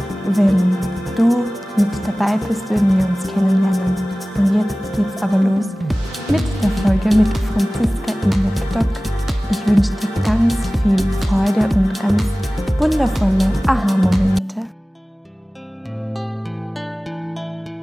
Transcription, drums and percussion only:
0.10 high conga, shaker
0.24 muted conga, shaker
0.34 shaker
0.48 low conga, shaker
0.58 muted conga, shaker
0.72 shaker
0.82 low conga, shaker
0.96 muted conga, high conga, shaker
1.06 low conga, shaker
1.20 shaker
1.30 shaker
1.46 muted conga, shaker
1.55 shaker
1.69 shaker
1.79 muted conga, high conga, shaker
1.93 low conga, shaker
2.03 high conga, shaker
2.17 muted conga, shaker
2.27 shaker
2.41 high conga, low conga, shaker
2.51 muted conga, shaker
2.67 shaker
2.76 low conga, shaker
2.89 muted conga, high conga, shaker
2.99 low conga, shaker
3.15 shaker
3.24 high conga, shaker
3.38 muted conga, shaker
3.49 shaker
3.63 shaker
3.72 muted conga, shaker
3.86 low conga, shaker
3.97 high conga, shaker
4.11 muted conga, shaker
4.21 shaker
4.35 high conga, low conga, shaker
4.45 muted conga, shaker
4.60 shaker
4.69 low conga, shaker
4.83 muted conga, high conga, shaker
4.93 low conga, shaker
5.08 shaker
5.18 shaker
5.32 muted conga, shaker
5.42 high tom
5.56 high tom
5.80 mid tom
5.90 kick, closed hi-hat, high conga, shaker
6.05 muted conga, shaker
6.14 open hi-hat, shaker
6.29 closed hi-hat, high conga, low conga, shaker
6.38 kick, clap, closed hi-hat, muted conga, shaker
6.54 shaker
6.62 open hi-hat, low conga, shaker
6.77 open hi-hat, muted conga, high conga, shaker
6.87 kick, closed hi-hat, low conga, shaker
7.02 shaker
7.11 open hi-hat, high conga, shaker
7.26 closed hi-hat, muted conga, shaker
7.35 kick, clap, closed hi-hat, shaker
7.50 shaker
7.59 open hi-hat, muted conga, shaker
7.74 closed hi-hat, low conga, shaker
7.83 kick, closed hi-hat, high conga, shaker
7.98 muted conga, shaker
8.08 open hi-hat, shaker
8.22 closed hi-hat, low conga, shaker
8.32 kick, clap, closed hi-hat, muted conga, shaker
8.46 shaker
8.56 open hi-hat, low conga, shaker
8.70 closed hi-hat, muted conga, high conga, shaker
8.80 kick, closed hi-hat, low conga, shaker
8.95 open hi-hat, shaker
9.05 open hi-hat, shaker
9.19 closed hi-hat, muted conga, shaker
9.29 kick, clap, closed hi-hat, shaker
9.43 shaker
9.53 open hi-hat, muted conga, high conga, shaker
9.67 closed hi-hat, low conga, shaker
9.77 kick, closed hi-hat, high conga, shaker
9.91 muted conga, shaker
10.01 open hi-hat, shaker
10.15 closed hi-hat, high conga, low conga, shaker
10.26 kick, clap, closed hi-hat, shaker
10.40 shaker
10.50 open hi-hat, low conga, shaker
10.64 open hi-hat, muted conga, high conga, shaker
10.74 kick, closed hi-hat, low conga, shaker
10.89 shaker
10.98 open hi-hat, high conga, shaker
11.12 closed hi-hat, muted conga, shaker
11.22 kick, clap, closed hi-hat, shaker
11.36 shaker
11.47 open hi-hat, muted conga, shaker
11.60 closed hi-hat, low conga, shaker
11.70 kick, closed hi-hat, high conga, shaker
11.85 muted conga, shaker
11.95 open hi-hat, shaker
12.09 closed hi-hat, low conga, shaker
12.19 kick, clap, closed hi-hat, muted conga, shaker
12.34 shaker
12.43 open hi-hat, low conga, shaker
12.57 closed hi-hat, muted conga, high conga, shaker
12.67 kick, closed hi-hat, low conga, shaker
12.82 open hi-hat, shaker
12.92 open hi-hat, shaker
13.06 closed hi-hat, muted conga, shaker
13.16 kick, clap, closed hi-hat, shaker
13.30 shaker
13.39 open hi-hat, muted conga, high conga, shaker
13.54 closed hi-hat, low conga, shaker
13.64 kick, closed hi-hat, high conga, shaker
13.78 muted conga, shaker
13.88 open hi-hat, shaker
14.02 closed hi-hat, high conga, low conga, shaker
14.12 kick, clap, closed hi-hat, shaker
14.28 shaker

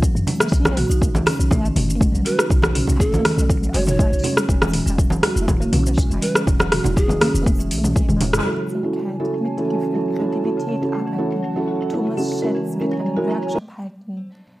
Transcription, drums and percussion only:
0.02 kick, shaker
0.16 shaker
0.27 open hi-hat, low conga
0.40 cross-stick, shaker
0.52 kick, shaker
0.65 cross-stick, high conga, shaker
0.77 open hi-hat, mid tom
0.91 shaker
1.02 kick, shaker
1.15 high conga, shaker
1.26 cross-stick, open hi-hat, high conga
1.40 shaker
1.51 kick, mid tom, high conga, low conga, shaker
1.65 shaker
1.76 open hi-hat, mid tom, high conga
1.90 shaker
2.01 kick, shaker
2.15 shaker
2.26 open hi-hat
2.39 cross-stick, shaker
2.50 kick, low conga, shaker
2.62 cross-stick, high conga, shaker
2.75 open hi-hat, mid tom
2.87 low conga, shaker
3.00 kick, shaker
3.14 high conga, shaker
3.25 cross-stick, open hi-hat, high conga
3.39 shaker
3.50 kick, shaker
3.63 shaker
3.74 open hi-hat
3.87 mid tom, high conga, shaker
3.99 kick, shaker
4.13 shaker
4.24 open hi-hat, low conga
4.37 cross-stick, shaker
4.49 kick, shaker
4.62 cross-stick, high conga, shaker
4.73 open hi-hat, mid tom
4.87 shaker
4.98 kick, shaker
5.10 high conga, shaker
5.23 cross-stick, open hi-hat, high conga
5.37 shaker
5.48 kick, mid tom, high conga, low conga, shaker
5.62 shaker
5.73 open hi-hat, mid tom, high conga
5.86 shaker
5.98 kick, shaker
6.11 shaker
6.22 open hi-hat
6.35 cross-stick, shaker
6.47 kick, low conga, shaker
6.60 cross-stick, high conga, shaker
6.72 cross-stick, open hi-hat, mid tom
6.84 low conga, shaker
6.97 kick, shaker
7.09 high conga, shaker
7.21 cross-stick, open hi-hat, high conga
7.35 shaker
7.46 kick, shaker
7.60 shaker
7.71 open hi-hat
7.84 mid tom, high conga, shaker
7.96 kick, shaker
8.08 mid tom, high tom, high conga, shaker
8.21 open hi-hat, mid tom, low conga
8.33 cross-stick, mid tom, shaker
8.46 shaker
8.59 shaker
8.84 shaker
8.96 shaker
9.09 shaker
9.34 shaker
9.45 shaker
9.58 shaker
9.83 shaker
9.95 shaker
10.08 shaker
10.33 shaker
10.45 shaker
10.57 shaker
10.82 shaker
10.94 shaker
11.07 shaker
11.32 shaker
11.44 shaker
11.57 shaker
11.82 shaker
11.93 shaker
12.06 shaker
12.31 shaker
12.43 shaker
12.56 shaker
12.81 shaker
12.93 shaker
13.06 shaker
13.30 shaker
13.42 shaker
13.55 shaker

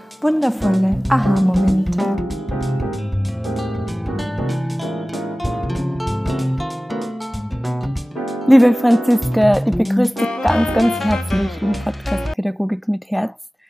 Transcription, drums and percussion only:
0.11 closed hi-hat
0.42 closed hi-hat
0.61 closed hi-hat
0.73 closed hi-hat
1.05 closed hi-hat
1.36 closed hi-hat
1.56 closed hi-hat
1.68 closed hi-hat
2.00 closed hi-hat
2.30 closed hi-hat
2.62 closed hi-hat
2.93 closed hi-hat
3.25 closed hi-hat
3.44 closed hi-hat
3.56 closed hi-hat
3.88 closed hi-hat
4.19 closed hi-hat
4.50 closed hi-hat
4.70 closed hi-hat
4.81 closed hi-hat
5.13 closed hi-hat
5.44 closed hi-hat
5.76 closed hi-hat
6.07 closed hi-hat
6.27 closed hi-hat
6.39 closed hi-hat
6.70 closed hi-hat
7.01 closed hi-hat
7.21 closed hi-hat
7.33 closed hi-hat
7.65 closed hi-hat
7.96 closed hi-hat
8.27 closed hi-hat
8.59 closed hi-hat
8.90 closed hi-hat
9.10 closed hi-hat
9.22 closed hi-hat
9.54 closed hi-hat
9.85 closed hi-hat
10.04 closed hi-hat
10.16 closed hi-hat
10.48 ride
10.68 kick
10.79 hi-hat pedal, ride
10.99 snare
11.11 ride
11.30 kick, crash
11.74 hi-hat pedal, ride
11.94 ride
12.06 hi-hat pedal, ride
12.25 kick, ride

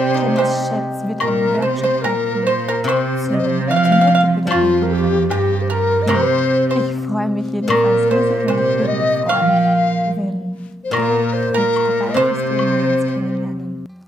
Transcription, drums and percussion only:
0.38 low woodblock
1.20 high woodblock
2.05 low woodblock
2.88 high woodblock
4.51 high woodblock
5.30 low woodblock
6.10 high woodblock
7.70 high woodblock
8.50 low woodblock
9.30 high woodblock
10.93 high woodblock
11.76 high woodblock
12.59 high woodblock

